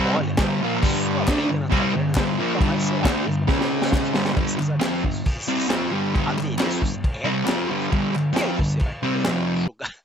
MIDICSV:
0, 0, Header, 1, 3, 480
1, 0, Start_track
1, 0, Tempo, 443787
1, 898, Time_signature, 4, 2, 24, 8
1, 10469, End_track
2, 0, Start_track
2, 0, Title_t, "Distorted electric guitar"
2, 0, Program_c, 0, 30
2, 0, Note_on_c, 0, 48, 88
2, 0, Note_on_c, 0, 55, 106
2, 0, Note_on_c, 0, 60, 99
2, 167, Note_off_c, 0, 55, 0
2, 169, Note_off_c, 0, 48, 0
2, 179, Note_off_c, 0, 60, 0
2, 185, Note_on_c, 0, 43, 69
2, 196, Note_on_c, 0, 50, 79
2, 373, Note_off_c, 0, 43, 0
2, 379, Note_off_c, 0, 50, 0
2, 418, Note_on_c, 0, 43, 97
2, 420, Note_on_c, 0, 50, 100
2, 433, Note_on_c, 0, 55, 116
2, 650, Note_off_c, 0, 43, 0
2, 652, Note_off_c, 0, 50, 0
2, 658, Note_off_c, 0, 55, 0
2, 671, Note_on_c, 0, 46, 82
2, 676, Note_on_c, 0, 53, 91
2, 691, Note_on_c, 0, 58, 94
2, 892, Note_off_c, 0, 46, 0
2, 892, Note_on_c, 0, 43, 101
2, 897, Note_on_c, 0, 50, 107
2, 899, Note_off_c, 0, 53, 0
2, 904, Note_on_c, 0, 55, 109
2, 907, Note_off_c, 0, 58, 0
2, 1368, Note_off_c, 0, 43, 0
2, 1370, Note_off_c, 0, 50, 0
2, 1374, Note_off_c, 0, 55, 0
2, 1386, Note_on_c, 0, 50, 99
2, 1391, Note_on_c, 0, 57, 93
2, 1398, Note_on_c, 0, 62, 107
2, 1603, Note_off_c, 0, 50, 0
2, 1613, Note_on_c, 0, 43, 69
2, 1616, Note_on_c, 0, 50, 79
2, 1617, Note_off_c, 0, 57, 0
2, 1621, Note_off_c, 0, 62, 0
2, 1808, Note_off_c, 0, 43, 0
2, 1809, Note_off_c, 0, 50, 0
2, 1843, Note_on_c, 0, 48, 97
2, 1858, Note_on_c, 0, 55, 100
2, 1866, Note_on_c, 0, 60, 94
2, 2083, Note_off_c, 0, 48, 0
2, 2091, Note_off_c, 0, 55, 0
2, 2095, Note_off_c, 0, 60, 0
2, 2113, Note_on_c, 0, 50, 74
2, 2115, Note_on_c, 0, 43, 67
2, 2297, Note_off_c, 0, 50, 0
2, 2299, Note_off_c, 0, 43, 0
2, 2342, Note_on_c, 0, 43, 94
2, 2349, Note_on_c, 0, 50, 91
2, 2359, Note_on_c, 0, 55, 100
2, 2573, Note_off_c, 0, 43, 0
2, 2576, Note_off_c, 0, 50, 0
2, 2579, Note_off_c, 0, 55, 0
2, 2583, Note_on_c, 0, 46, 81
2, 2583, Note_on_c, 0, 53, 97
2, 2599, Note_on_c, 0, 58, 86
2, 2785, Note_off_c, 0, 46, 0
2, 2790, Note_on_c, 0, 50, 103
2, 2793, Note_off_c, 0, 53, 0
2, 2794, Note_on_c, 0, 43, 101
2, 2797, Note_on_c, 0, 55, 114
2, 2821, Note_off_c, 0, 58, 0
2, 3255, Note_off_c, 0, 50, 0
2, 3268, Note_on_c, 0, 50, 91
2, 3273, Note_off_c, 0, 55, 0
2, 3277, Note_on_c, 0, 57, 96
2, 3278, Note_off_c, 0, 43, 0
2, 3282, Note_on_c, 0, 62, 100
2, 3515, Note_off_c, 0, 50, 0
2, 3520, Note_off_c, 0, 57, 0
2, 3523, Note_off_c, 0, 62, 0
2, 3524, Note_on_c, 0, 43, 67
2, 3540, Note_on_c, 0, 50, 65
2, 3723, Note_off_c, 0, 43, 0
2, 3731, Note_off_c, 0, 50, 0
2, 3755, Note_on_c, 0, 49, 98
2, 3761, Note_on_c, 0, 56, 102
2, 3766, Note_on_c, 0, 61, 98
2, 4469, Note_off_c, 0, 49, 0
2, 4471, Note_on_c, 0, 43, 85
2, 4472, Note_off_c, 0, 56, 0
2, 4474, Note_on_c, 0, 50, 88
2, 4476, Note_on_c, 0, 55, 93
2, 4485, Note_off_c, 0, 61, 0
2, 4673, Note_off_c, 0, 43, 0
2, 4678, Note_off_c, 0, 50, 0
2, 4683, Note_off_c, 0, 55, 0
2, 4686, Note_on_c, 0, 43, 93
2, 4691, Note_on_c, 0, 50, 93
2, 4696, Note_on_c, 0, 55, 100
2, 4933, Note_off_c, 0, 43, 0
2, 4943, Note_off_c, 0, 50, 0
2, 4946, Note_on_c, 0, 43, 59
2, 4950, Note_off_c, 0, 55, 0
2, 4956, Note_on_c, 0, 50, 65
2, 5154, Note_off_c, 0, 43, 0
2, 5159, Note_off_c, 0, 50, 0
2, 5184, Note_on_c, 0, 53, 84
2, 5184, Note_on_c, 0, 60, 88
2, 5195, Note_on_c, 0, 65, 97
2, 5434, Note_off_c, 0, 53, 0
2, 5434, Note_off_c, 0, 60, 0
2, 5440, Note_off_c, 0, 65, 0
2, 5442, Note_on_c, 0, 43, 58
2, 5455, Note_on_c, 0, 50, 70
2, 5642, Note_off_c, 0, 43, 0
2, 5649, Note_off_c, 0, 50, 0
2, 5924, Note_on_c, 0, 55, 99
2, 5927, Note_on_c, 0, 48, 92
2, 5927, Note_on_c, 0, 60, 101
2, 6126, Note_off_c, 0, 60, 0
2, 6135, Note_off_c, 0, 55, 0
2, 6139, Note_on_c, 0, 60, 105
2, 6141, Note_off_c, 0, 48, 0
2, 6146, Note_on_c, 0, 53, 92
2, 6153, Note_on_c, 0, 65, 112
2, 6383, Note_off_c, 0, 53, 0
2, 6386, Note_on_c, 0, 43, 74
2, 6387, Note_on_c, 0, 50, 85
2, 6392, Note_off_c, 0, 60, 0
2, 6399, Note_off_c, 0, 65, 0
2, 6404, Note_on_c, 0, 55, 98
2, 6630, Note_off_c, 0, 43, 0
2, 6637, Note_off_c, 0, 50, 0
2, 6638, Note_off_c, 0, 55, 0
2, 6643, Note_on_c, 0, 43, 93
2, 6651, Note_on_c, 0, 55, 96
2, 6652, Note_on_c, 0, 50, 92
2, 6884, Note_off_c, 0, 43, 0
2, 6889, Note_off_c, 0, 50, 0
2, 6889, Note_off_c, 0, 55, 0
2, 6899, Note_on_c, 0, 43, 59
2, 6908, Note_on_c, 0, 50, 66
2, 7092, Note_off_c, 0, 43, 0
2, 7096, Note_off_c, 0, 50, 0
2, 7118, Note_on_c, 0, 53, 85
2, 7124, Note_on_c, 0, 60, 97
2, 7135, Note_on_c, 0, 65, 103
2, 7362, Note_off_c, 0, 53, 0
2, 7365, Note_off_c, 0, 60, 0
2, 7371, Note_off_c, 0, 65, 0
2, 7371, Note_on_c, 0, 43, 67
2, 7377, Note_on_c, 0, 50, 66
2, 7568, Note_off_c, 0, 43, 0
2, 7571, Note_off_c, 0, 50, 0
2, 7834, Note_on_c, 0, 48, 100
2, 7836, Note_on_c, 0, 55, 111
2, 7836, Note_on_c, 0, 60, 108
2, 8054, Note_off_c, 0, 48, 0
2, 8057, Note_off_c, 0, 60, 0
2, 8059, Note_on_c, 0, 53, 95
2, 8066, Note_off_c, 0, 55, 0
2, 8070, Note_on_c, 0, 60, 102
2, 8074, Note_on_c, 0, 65, 106
2, 8304, Note_off_c, 0, 53, 0
2, 8308, Note_on_c, 0, 43, 84
2, 8308, Note_on_c, 0, 50, 81
2, 8310, Note_off_c, 0, 60, 0
2, 8315, Note_on_c, 0, 55, 88
2, 8320, Note_off_c, 0, 65, 0
2, 8536, Note_off_c, 0, 43, 0
2, 8540, Note_off_c, 0, 50, 0
2, 8549, Note_on_c, 0, 43, 95
2, 8552, Note_off_c, 0, 55, 0
2, 8553, Note_on_c, 0, 50, 108
2, 8565, Note_on_c, 0, 55, 114
2, 8763, Note_off_c, 0, 43, 0
2, 8773, Note_off_c, 0, 50, 0
2, 8776, Note_on_c, 0, 43, 56
2, 8786, Note_on_c, 0, 50, 61
2, 8806, Note_off_c, 0, 55, 0
2, 8990, Note_off_c, 0, 43, 0
2, 8995, Note_off_c, 0, 50, 0
2, 9010, Note_on_c, 0, 53, 97
2, 9022, Note_on_c, 0, 60, 97
2, 9029, Note_on_c, 0, 65, 103
2, 9268, Note_off_c, 0, 53, 0
2, 9274, Note_off_c, 0, 60, 0
2, 9278, Note_off_c, 0, 65, 0
2, 9287, Note_on_c, 0, 43, 63
2, 9295, Note_on_c, 0, 50, 64
2, 9486, Note_off_c, 0, 43, 0
2, 9490, Note_off_c, 0, 50, 0
2, 9763, Note_on_c, 0, 48, 90
2, 9777, Note_on_c, 0, 55, 94
2, 9779, Note_on_c, 0, 60, 104
2, 9992, Note_on_c, 0, 41, 86
2, 9998, Note_off_c, 0, 48, 0
2, 10011, Note_on_c, 0, 48, 86
2, 10012, Note_off_c, 0, 60, 0
2, 10016, Note_off_c, 0, 55, 0
2, 10016, Note_on_c, 0, 53, 97
2, 10469, Note_off_c, 0, 41, 0
2, 10469, Note_off_c, 0, 48, 0
2, 10469, Note_off_c, 0, 53, 0
2, 10469, End_track
3, 0, Start_track
3, 0, Title_t, "Drums"
3, 405, Note_on_c, 9, 38, 117
3, 406, Note_on_c, 9, 49, 65
3, 415, Note_on_c, 9, 39, 97
3, 416, Note_on_c, 9, 36, 113
3, 513, Note_off_c, 9, 38, 0
3, 514, Note_off_c, 9, 49, 0
3, 523, Note_off_c, 9, 39, 0
3, 524, Note_off_c, 9, 36, 0
3, 891, Note_on_c, 9, 49, 61
3, 898, Note_on_c, 9, 36, 117
3, 1000, Note_off_c, 9, 49, 0
3, 1006, Note_off_c, 9, 36, 0
3, 1382, Note_on_c, 9, 36, 109
3, 1382, Note_on_c, 9, 39, 98
3, 1385, Note_on_c, 9, 38, 115
3, 1386, Note_on_c, 9, 49, 60
3, 1490, Note_off_c, 9, 39, 0
3, 1491, Note_off_c, 9, 36, 0
3, 1493, Note_off_c, 9, 38, 0
3, 1494, Note_off_c, 9, 49, 0
3, 1858, Note_on_c, 9, 49, 67
3, 1860, Note_on_c, 9, 36, 110
3, 1967, Note_off_c, 9, 49, 0
3, 1968, Note_off_c, 9, 36, 0
3, 2324, Note_on_c, 9, 39, 91
3, 2339, Note_on_c, 9, 36, 111
3, 2344, Note_on_c, 9, 38, 119
3, 2345, Note_on_c, 9, 49, 67
3, 2432, Note_off_c, 9, 39, 0
3, 2447, Note_off_c, 9, 36, 0
3, 2452, Note_off_c, 9, 38, 0
3, 2453, Note_off_c, 9, 49, 0
3, 2819, Note_on_c, 9, 36, 117
3, 2825, Note_on_c, 9, 49, 67
3, 2927, Note_off_c, 9, 36, 0
3, 2933, Note_off_c, 9, 49, 0
3, 3295, Note_on_c, 9, 36, 115
3, 3303, Note_on_c, 9, 38, 117
3, 3304, Note_on_c, 9, 49, 65
3, 3312, Note_on_c, 9, 39, 98
3, 3403, Note_off_c, 9, 36, 0
3, 3411, Note_off_c, 9, 38, 0
3, 3412, Note_off_c, 9, 49, 0
3, 3420, Note_off_c, 9, 39, 0
3, 3768, Note_on_c, 9, 38, 69
3, 3770, Note_on_c, 9, 36, 126
3, 3876, Note_off_c, 9, 38, 0
3, 3878, Note_off_c, 9, 36, 0
3, 3902, Note_on_c, 9, 38, 63
3, 4010, Note_off_c, 9, 38, 0
3, 4130, Note_on_c, 9, 38, 78
3, 4238, Note_off_c, 9, 38, 0
3, 4241, Note_on_c, 9, 38, 96
3, 4248, Note_on_c, 9, 36, 114
3, 4271, Note_on_c, 9, 39, 84
3, 4350, Note_off_c, 9, 38, 0
3, 4356, Note_off_c, 9, 36, 0
3, 4379, Note_off_c, 9, 39, 0
3, 4480, Note_on_c, 9, 38, 99
3, 4589, Note_off_c, 9, 38, 0
3, 4597, Note_on_c, 9, 38, 77
3, 4705, Note_off_c, 9, 38, 0
3, 4722, Note_on_c, 9, 49, 56
3, 4725, Note_on_c, 9, 36, 116
3, 4831, Note_off_c, 9, 49, 0
3, 4833, Note_off_c, 9, 36, 0
3, 4974, Note_on_c, 9, 39, 64
3, 5082, Note_off_c, 9, 39, 0
3, 5207, Note_on_c, 9, 38, 107
3, 5208, Note_on_c, 9, 49, 56
3, 5216, Note_on_c, 9, 39, 97
3, 5315, Note_off_c, 9, 38, 0
3, 5316, Note_off_c, 9, 49, 0
3, 5324, Note_off_c, 9, 39, 0
3, 5454, Note_on_c, 9, 36, 79
3, 5562, Note_off_c, 9, 36, 0
3, 5686, Note_on_c, 9, 49, 58
3, 5692, Note_on_c, 9, 36, 101
3, 5794, Note_off_c, 9, 49, 0
3, 5800, Note_off_c, 9, 36, 0
3, 6167, Note_on_c, 9, 38, 114
3, 6168, Note_on_c, 9, 49, 55
3, 6183, Note_on_c, 9, 39, 79
3, 6275, Note_off_c, 9, 38, 0
3, 6276, Note_off_c, 9, 49, 0
3, 6291, Note_off_c, 9, 39, 0
3, 6656, Note_on_c, 9, 36, 114
3, 6657, Note_on_c, 9, 49, 62
3, 6764, Note_off_c, 9, 36, 0
3, 6765, Note_off_c, 9, 49, 0
3, 6907, Note_on_c, 9, 39, 65
3, 7015, Note_off_c, 9, 39, 0
3, 7125, Note_on_c, 9, 39, 89
3, 7138, Note_on_c, 9, 38, 122
3, 7140, Note_on_c, 9, 49, 63
3, 7233, Note_off_c, 9, 39, 0
3, 7247, Note_off_c, 9, 38, 0
3, 7248, Note_off_c, 9, 49, 0
3, 7376, Note_on_c, 9, 36, 84
3, 7484, Note_off_c, 9, 36, 0
3, 7616, Note_on_c, 9, 36, 109
3, 7617, Note_on_c, 9, 49, 59
3, 7724, Note_off_c, 9, 36, 0
3, 7725, Note_off_c, 9, 49, 0
3, 8086, Note_on_c, 9, 39, 88
3, 8096, Note_on_c, 9, 38, 105
3, 8097, Note_on_c, 9, 49, 61
3, 8194, Note_off_c, 9, 39, 0
3, 8204, Note_off_c, 9, 38, 0
3, 8205, Note_off_c, 9, 49, 0
3, 8570, Note_on_c, 9, 49, 57
3, 8572, Note_on_c, 9, 36, 112
3, 8679, Note_off_c, 9, 49, 0
3, 8680, Note_off_c, 9, 36, 0
3, 8820, Note_on_c, 9, 39, 72
3, 8928, Note_off_c, 9, 39, 0
3, 9046, Note_on_c, 9, 38, 114
3, 9047, Note_on_c, 9, 49, 56
3, 9065, Note_on_c, 9, 39, 100
3, 9154, Note_off_c, 9, 38, 0
3, 9155, Note_off_c, 9, 49, 0
3, 9173, Note_off_c, 9, 39, 0
3, 9291, Note_on_c, 9, 36, 85
3, 9399, Note_off_c, 9, 36, 0
3, 9513, Note_on_c, 9, 49, 56
3, 9530, Note_on_c, 9, 36, 106
3, 9621, Note_off_c, 9, 49, 0
3, 9638, Note_off_c, 9, 36, 0
3, 10000, Note_on_c, 9, 38, 109
3, 10001, Note_on_c, 9, 49, 56
3, 10012, Note_on_c, 9, 39, 95
3, 10108, Note_off_c, 9, 38, 0
3, 10109, Note_off_c, 9, 49, 0
3, 10120, Note_off_c, 9, 39, 0
3, 10469, End_track
0, 0, End_of_file